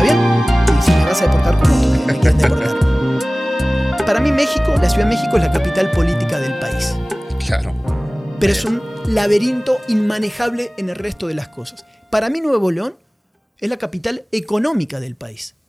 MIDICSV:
0, 0, Header, 1, 6, 480
1, 0, Start_track
1, 0, Key_signature, -3, "minor"
1, 0, Tempo, 779221
1, 1013, Time_signature, 4, 2, 24, 8
1, 9167, End_track
2, 0, Start_track
2, 0, Title_t, "Alto saxophone"
2, 0, Program_c, 0, 65
2, 0, Note_on_c, 0, 65, 125
2, 512, Note_off_c, 0, 65, 0
2, 1498, Note_on_c, 0, 70, 93
2, 1980, Note_on_c, 0, 72, 97
2, 1989, Note_off_c, 0, 70, 0
2, 2411, Note_off_c, 0, 72, 0
2, 2415, Note_on_c, 0, 77, 72
2, 2461, Note_on_c, 0, 75, 93
2, 2471, Note_off_c, 0, 77, 0
2, 2939, Note_on_c, 0, 77, 112
2, 2948, Note_off_c, 0, 75, 0
2, 3416, Note_off_c, 0, 77, 0
2, 3422, Note_on_c, 0, 74, 104
2, 3901, Note_on_c, 0, 72, 94
2, 3910, Note_off_c, 0, 74, 0
2, 4261, Note_on_c, 0, 70, 75
2, 4270, Note_off_c, 0, 72, 0
2, 4617, Note_off_c, 0, 70, 0
2, 5340, Note_on_c, 0, 70, 88
2, 5819, Note_on_c, 0, 72, 95
2, 5828, Note_off_c, 0, 70, 0
2, 6300, Note_on_c, 0, 75, 91
2, 6309, Note_off_c, 0, 72, 0
2, 6777, Note_off_c, 0, 75, 0
2, 6780, Note_on_c, 0, 77, 113
2, 8432, Note_off_c, 0, 77, 0
2, 9167, End_track
3, 0, Start_track
3, 0, Title_t, "String section"
3, 0, Program_c, 1, 48
3, 0, Note_on_c, 1, 67, 81
3, 0, Note_on_c, 1, 79, 78
3, 0, Note_on_c, 1, 84, 78
3, 0, Note_on_c, 1, 86, 90
3, 988, Note_off_c, 1, 84, 0
3, 989, Note_off_c, 1, 86, 0
3, 994, Note_off_c, 1, 67, 0
3, 995, Note_off_c, 1, 79, 0
3, 1013, Note_on_c, 1, 72, 67
3, 1013, Note_on_c, 1, 82, 84
3, 1014, Note_on_c, 1, 63, 80
3, 2914, Note_off_c, 1, 72, 0
3, 2914, Note_off_c, 1, 82, 0
3, 2915, Note_off_c, 1, 63, 0
3, 2934, Note_on_c, 1, 65, 80
3, 2934, Note_on_c, 1, 70, 67
3, 2934, Note_on_c, 1, 79, 83
3, 4834, Note_off_c, 1, 70, 0
3, 4834, Note_off_c, 1, 79, 0
3, 4835, Note_off_c, 1, 65, 0
3, 4855, Note_on_c, 1, 82, 83
3, 4856, Note_on_c, 1, 72, 69
3, 4856, Note_on_c, 1, 75, 75
3, 6755, Note_off_c, 1, 72, 0
3, 6755, Note_off_c, 1, 75, 0
3, 6771, Note_on_c, 1, 68, 73
3, 6771, Note_on_c, 1, 72, 68
3, 8669, Note_off_c, 1, 82, 0
3, 8673, Note_off_c, 1, 68, 0
3, 8673, Note_off_c, 1, 72, 0
3, 9167, End_track
4, 0, Start_track
4, 0, Title_t, "Synth keys"
4, 0, Program_c, 2, 88
4, 0, Control_c, 2, 64, 127
4, 0, Note_on_c, 2, 53, 68
4, 0, Note_on_c, 2, 55, 64
4, 0, Note_on_c, 2, 56, 64
4, 0, Note_on_c, 2, 60, 65
4, 0, Note_on_c, 2, 62, 77
4, 0, Note_on_c, 2, 80, 77
4, 0, Note_on_c, 2, 82, 76
4, 59, Note_on_c, 2, 79, 79
4, 280, Note_off_c, 2, 79, 0
4, 298, Note_on_c, 2, 77, 73
4, 519, Note_off_c, 2, 77, 0
4, 539, Note_on_c, 2, 75, 78
4, 648, Note_off_c, 2, 75, 0
4, 659, Note_on_c, 2, 74, 75
4, 977, Note_off_c, 2, 53, 0
4, 984, Note_off_c, 2, 55, 0
4, 991, Note_off_c, 2, 56, 0
4, 991, Note_off_c, 2, 74, 0
4, 993, Note_on_c, 2, 63, 80
4, 998, Note_off_c, 2, 60, 0
4, 1004, Note_off_c, 2, 62, 0
4, 1006, Note_on_c, 2, 55, 67
4, 1019, Note_on_c, 2, 58, 73
4, 1022, Control_c, 2, 64, 0
4, 1025, Note_off_c, 2, 82, 0
4, 1027, Note_off_c, 2, 80, 0
4, 1033, Note_on_c, 2, 60, 70
4, 1146, Control_c, 2, 64, 127
4, 2899, Note_off_c, 2, 63, 0
4, 2905, Note_off_c, 2, 55, 0
4, 2911, Note_off_c, 2, 58, 0
4, 2913, Note_on_c, 2, 50, 62
4, 2918, Note_off_c, 2, 60, 0
4, 2926, Note_on_c, 2, 53, 58
4, 2940, Note_on_c, 2, 55, 59
4, 2942, Control_c, 2, 64, 0
4, 2954, Note_on_c, 2, 58, 57
4, 2966, Note_on_c, 2, 62, 69
4, 3046, Control_c, 2, 64, 127
4, 4819, Note_off_c, 2, 50, 0
4, 4825, Note_off_c, 2, 53, 0
4, 4831, Note_on_c, 2, 48, 76
4, 4832, Note_off_c, 2, 55, 0
4, 4839, Note_off_c, 2, 58, 0
4, 4845, Note_off_c, 2, 62, 0
4, 4845, Note_on_c, 2, 51, 70
4, 4859, Note_on_c, 2, 55, 71
4, 4862, Control_c, 2, 64, 0
4, 4871, Note_on_c, 2, 58, 70
4, 4885, Note_on_c, 2, 50, 84
4, 4969, Control_c, 2, 64, 127
4, 6738, Note_off_c, 2, 48, 0
4, 6745, Note_off_c, 2, 51, 0
4, 6752, Note_off_c, 2, 55, 0
4, 6753, Note_on_c, 2, 48, 60
4, 6758, Note_off_c, 2, 58, 0
4, 6765, Note_off_c, 2, 50, 0
4, 6766, Note_on_c, 2, 53, 57
4, 6779, Note_on_c, 2, 56, 59
4, 6781, Control_c, 2, 64, 0
4, 6793, Note_on_c, 2, 58, 58
4, 6806, Note_on_c, 2, 62, 71
4, 6881, Control_c, 2, 64, 127
4, 8217, Note_on_c, 2, 79, 64
4, 8439, Note_off_c, 2, 79, 0
4, 8459, Note_on_c, 2, 77, 65
4, 8659, Note_off_c, 2, 48, 0
4, 8665, Note_off_c, 2, 53, 0
4, 8672, Note_off_c, 2, 56, 0
4, 8679, Note_off_c, 2, 58, 0
4, 8680, Note_off_c, 2, 77, 0
4, 8685, Note_off_c, 2, 62, 0
4, 8702, Control_c, 2, 64, 0
4, 9167, End_track
5, 0, Start_track
5, 0, Title_t, "Analog synth bass"
5, 0, Program_c, 3, 38
5, 55, Note_on_c, 3, 46, 108
5, 252, Note_off_c, 3, 46, 0
5, 295, Note_on_c, 3, 34, 98
5, 492, Note_off_c, 3, 34, 0
5, 534, Note_on_c, 3, 38, 95
5, 632, Note_off_c, 3, 38, 0
5, 776, Note_on_c, 3, 36, 97
5, 874, Note_off_c, 3, 36, 0
5, 894, Note_on_c, 3, 32, 90
5, 992, Note_off_c, 3, 32, 0
5, 1015, Note_on_c, 3, 36, 109
5, 1211, Note_off_c, 3, 36, 0
5, 1374, Note_on_c, 3, 38, 94
5, 1571, Note_off_c, 3, 38, 0
5, 1734, Note_on_c, 3, 36, 85
5, 1832, Note_off_c, 3, 36, 0
5, 1856, Note_on_c, 3, 48, 93
5, 1954, Note_off_c, 3, 48, 0
5, 2216, Note_on_c, 3, 36, 91
5, 2412, Note_off_c, 3, 36, 0
5, 2456, Note_on_c, 3, 38, 49
5, 2504, Note_off_c, 3, 38, 0
5, 2576, Note_on_c, 3, 38, 92
5, 2674, Note_off_c, 3, 38, 0
5, 2816, Note_on_c, 3, 33, 93
5, 2913, Note_off_c, 3, 33, 0
5, 2934, Note_on_c, 3, 34, 114
5, 3131, Note_off_c, 3, 34, 0
5, 3296, Note_on_c, 3, 36, 92
5, 3492, Note_off_c, 3, 36, 0
5, 3654, Note_on_c, 3, 34, 80
5, 3753, Note_off_c, 3, 34, 0
5, 3776, Note_on_c, 3, 46, 93
5, 3873, Note_off_c, 3, 46, 0
5, 4135, Note_on_c, 3, 34, 94
5, 4332, Note_off_c, 3, 34, 0
5, 4496, Note_on_c, 3, 36, 87
5, 4593, Note_off_c, 3, 36, 0
5, 4615, Note_on_c, 3, 35, 99
5, 4812, Note_off_c, 3, 35, 0
5, 9167, End_track
6, 0, Start_track
6, 0, Title_t, "Drums"
6, 54, Note_on_c, 9, 42, 79
6, 116, Note_off_c, 9, 42, 0
6, 294, Note_on_c, 9, 42, 41
6, 356, Note_off_c, 9, 42, 0
6, 414, Note_on_c, 9, 42, 74
6, 419, Note_on_c, 9, 37, 100
6, 476, Note_off_c, 9, 42, 0
6, 481, Note_off_c, 9, 37, 0
6, 533, Note_on_c, 9, 42, 75
6, 542, Note_on_c, 9, 38, 108
6, 595, Note_off_c, 9, 42, 0
6, 603, Note_off_c, 9, 38, 0
6, 1014, Note_on_c, 9, 36, 112
6, 1014, Note_on_c, 9, 42, 75
6, 1014, Note_on_c, 9, 49, 90
6, 1075, Note_off_c, 9, 36, 0
6, 1075, Note_off_c, 9, 49, 0
6, 1076, Note_off_c, 9, 42, 0
6, 1372, Note_on_c, 9, 36, 84
6, 1434, Note_off_c, 9, 36, 0
6, 1493, Note_on_c, 9, 42, 69
6, 1501, Note_on_c, 9, 37, 111
6, 1555, Note_off_c, 9, 42, 0
6, 1562, Note_off_c, 9, 37, 0
6, 1734, Note_on_c, 9, 36, 94
6, 1734, Note_on_c, 9, 42, 66
6, 1795, Note_off_c, 9, 36, 0
6, 1795, Note_off_c, 9, 42, 0
6, 1975, Note_on_c, 9, 42, 70
6, 2036, Note_off_c, 9, 42, 0
6, 2214, Note_on_c, 9, 42, 59
6, 2275, Note_off_c, 9, 42, 0
6, 2453, Note_on_c, 9, 42, 68
6, 2462, Note_on_c, 9, 37, 98
6, 2515, Note_off_c, 9, 42, 0
6, 2523, Note_off_c, 9, 37, 0
6, 2934, Note_on_c, 9, 36, 105
6, 2935, Note_on_c, 9, 42, 71
6, 2995, Note_off_c, 9, 36, 0
6, 2997, Note_off_c, 9, 42, 0
6, 3414, Note_on_c, 9, 42, 67
6, 3421, Note_on_c, 9, 37, 105
6, 3475, Note_off_c, 9, 42, 0
6, 3483, Note_off_c, 9, 37, 0
6, 3654, Note_on_c, 9, 36, 87
6, 3654, Note_on_c, 9, 42, 66
6, 3715, Note_off_c, 9, 42, 0
6, 3716, Note_off_c, 9, 36, 0
6, 3895, Note_on_c, 9, 42, 72
6, 3957, Note_off_c, 9, 42, 0
6, 4135, Note_on_c, 9, 42, 58
6, 4196, Note_off_c, 9, 42, 0
6, 4373, Note_on_c, 9, 42, 68
6, 4382, Note_on_c, 9, 37, 98
6, 4435, Note_off_c, 9, 42, 0
6, 4443, Note_off_c, 9, 37, 0
6, 4615, Note_on_c, 9, 36, 87
6, 4676, Note_off_c, 9, 36, 0
6, 4854, Note_on_c, 9, 36, 109
6, 4855, Note_on_c, 9, 42, 69
6, 4916, Note_off_c, 9, 36, 0
6, 4916, Note_off_c, 9, 42, 0
6, 5213, Note_on_c, 9, 36, 87
6, 5274, Note_off_c, 9, 36, 0
6, 5333, Note_on_c, 9, 42, 66
6, 5340, Note_on_c, 9, 37, 102
6, 5395, Note_off_c, 9, 42, 0
6, 5402, Note_off_c, 9, 37, 0
6, 5574, Note_on_c, 9, 36, 91
6, 5574, Note_on_c, 9, 42, 66
6, 5635, Note_off_c, 9, 36, 0
6, 5635, Note_off_c, 9, 42, 0
6, 5815, Note_on_c, 9, 42, 70
6, 5876, Note_off_c, 9, 42, 0
6, 6054, Note_on_c, 9, 42, 56
6, 6116, Note_off_c, 9, 42, 0
6, 6294, Note_on_c, 9, 42, 67
6, 6302, Note_on_c, 9, 37, 100
6, 6355, Note_off_c, 9, 42, 0
6, 6364, Note_off_c, 9, 37, 0
6, 6774, Note_on_c, 9, 36, 106
6, 6775, Note_on_c, 9, 42, 69
6, 6836, Note_off_c, 9, 36, 0
6, 6837, Note_off_c, 9, 42, 0
6, 7254, Note_on_c, 9, 42, 63
6, 7261, Note_on_c, 9, 37, 103
6, 7315, Note_off_c, 9, 42, 0
6, 7323, Note_off_c, 9, 37, 0
6, 7494, Note_on_c, 9, 36, 87
6, 7495, Note_on_c, 9, 42, 55
6, 7554, Note_off_c, 9, 42, 0
6, 7554, Note_on_c, 9, 42, 57
6, 7556, Note_off_c, 9, 36, 0
6, 7615, Note_off_c, 9, 42, 0
6, 7615, Note_on_c, 9, 42, 51
6, 7675, Note_off_c, 9, 42, 0
6, 7675, Note_on_c, 9, 42, 53
6, 7735, Note_off_c, 9, 42, 0
6, 7735, Note_on_c, 9, 42, 68
6, 7797, Note_off_c, 9, 42, 0
6, 7976, Note_on_c, 9, 42, 48
6, 8037, Note_off_c, 9, 42, 0
6, 8055, Note_on_c, 9, 42, 48
6, 8116, Note_off_c, 9, 42, 0
6, 8134, Note_on_c, 9, 42, 52
6, 8196, Note_off_c, 9, 42, 0
6, 8213, Note_on_c, 9, 42, 64
6, 8222, Note_on_c, 9, 37, 93
6, 8275, Note_off_c, 9, 42, 0
6, 8284, Note_off_c, 9, 37, 0
6, 9167, End_track
0, 0, End_of_file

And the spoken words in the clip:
bien? Y si me vas a deportar como otros que me quieren deportar. Para mí México, la Ciudad de México es la capital política del país Claro. pero es un laberinto inmanejable en el resto de las cosas. Para mí Nuevo León es la capital económica del país.